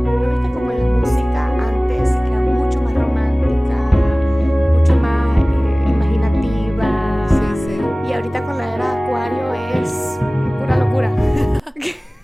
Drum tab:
HH |----------------|x-x-x-x-x-xxx-x-|----------------|
SD |----------------|----r-------r---|--------o-------|
T1 |----------------|----------------|----------oo----|
T2 |----------------|----------------|------------o---|
FT |----------------|----------------|--------------oo|
BD |----------------|o-----o-------o-|----------------|